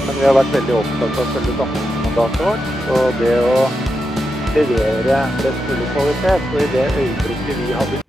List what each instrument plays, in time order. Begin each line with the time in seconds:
Already playing: picked electric bass D2, distorted electric guitar D3 A3 D4, clean electric guitar F#3, overdriven electric guitar F#3 F#4, lead electric guitar D5
0.08 closed hi-hat
0.22 picked electric bass D2, distorted electric guitar A3 D4, closed hi-hat
0.39 closed hi-hat
0.52 picked electric bass D2, distorted electric guitar D3 A3 D4, clean electric guitar F#3, snare, closed hi-hat
0.69 closed hi-hat
0.82 picked electric bass D2, overdriven electric guitar D3 F#3 F#4, distorted electric guitar A3 D4, closed hi-hat
1.00 snare
1.13 picked electric bass D2, distorted electric guitar D3 A3 D4, clean electric guitar F#3, closed hi-hat
1.29 closed hi-hat
1.43 picked electric bass D2, clean electric guitar F#3, distorted electric guitar A3 D4, kick, closed hi-hat
1.73 picked electric bass D2, distorted electric guitar D3 A3 D4, overdriven electric guitar F#3 F#4, snare, closed hi-hat
1.90 closed hi-hat
2.04 clean electric guitar F#3, distorted electric guitar A3 D4, kick, closed hi-hat
2.19 closed hi-hat
2.34 picked electric bass D2, distorted electric guitar D3 A3 D4, clean electric guitar F#3, overdriven electric guitar F#3 F#4, lead electric guitar F#5, kick, closed hi-hat
2.49 closed hi-hat
2.63 picked electric bass D2, clean electric guitar A3, distorted electric guitar D4, closed hi-hat
2.68 distorted electric guitar A3
2.80 closed hi-hat
2.93 picked electric bass D2, distorted electric guitar D3 A3, clean electric guitar F#3, snare, closed hi-hat
2.98 distorted electric guitar D4
3.10 closed hi-hat
3.20 lead electric guitar E5
3.25 overdriven electric guitar D3 F#3 F#4, distorted electric guitar A3 D4, closed hi-hat
3.41 closed hi-hat
3.54 picked electric bass B2, distorted electric guitar D3 A3 D4, clean electric guitar F#3, lead electric guitar E5, closed hi-hat
3.71 closed hi-hat
3.85 picked electric bass D2, clean electric guitar F#3, distorted electric guitar A3 D4, kick, closed hi-hat
4.01 closed hi-hat
4.16 picked electric bass D2, distorted electric guitar D3 A3 D4, overdriven electric guitar F#3 F#4, snare, closed hi-hat
4.32 closed hi-hat
4.44 picked electric bass A2, clean electric guitar F#3, distorted electric guitar D4, lead electric guitar E5, kick, closed hi-hat
4.49 distorted electric guitar A3
4.63 closed hi-hat
4.75 picked electric bass B1, distorted electric guitar B2 F#3 B3, lead electric guitar F#5, kick, closed hi-hat
4.79 overdriven electric guitar D4 F#4
4.92 closed hi-hat
5.06 picked electric bass B1, distorted electric guitar F#3 B3, closed hi-hat
5.23 closed hi-hat
5.36 picked electric bass B1, distorted electric guitar B2 F#3 B3, snare, closed hi-hat
5.54 closed hi-hat
5.66 picked electric bass B1, overdriven electric guitar B2 D4 F#4, distorted electric guitar F#3 B3, closed hi-hat
5.85 snare
5.97 picked electric bass B1, distorted electric guitar B2 F#3 B3, lead electric guitar B5, closed hi-hat
6.14 closed hi-hat
6.27 picked electric bass B1, distorted electric guitar F#3 B3, kick, closed hi-hat
6.57 picked electric bass A1, distorted electric guitar B2 F#3 B3, overdriven electric guitar D4, lead electric guitar A5, snare, closed hi-hat
6.61 overdriven electric guitar F#4
6.75 closed hi-hat
6.87 distorted electric guitar F#3 B3, kick, closed hi-hat
7.06 closed hi-hat
7.17 picked electric bass G1, distorted electric guitar G2 D3 G3, overdriven electric guitar B3 D4 G4, lead electric guitar G5, kick, closed hi-hat
7.36 closed hi-hat
7.48 picked electric bass G1, distorted electric guitar D3 G3, clean electric guitar B3, closed hi-hat
7.65 closed hi-hat
7.77 picked electric bass G1, distorted electric guitar G2 D3 G3, lead electric guitar G5, snare, closed hi-hat
7.96 closed hi-hat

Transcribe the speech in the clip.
men vi har vært veldig opptatt av å følge samfunnsmandatet vårt. Og det å levere best mulig kvalitet. Og i det øyeblikket vi hadde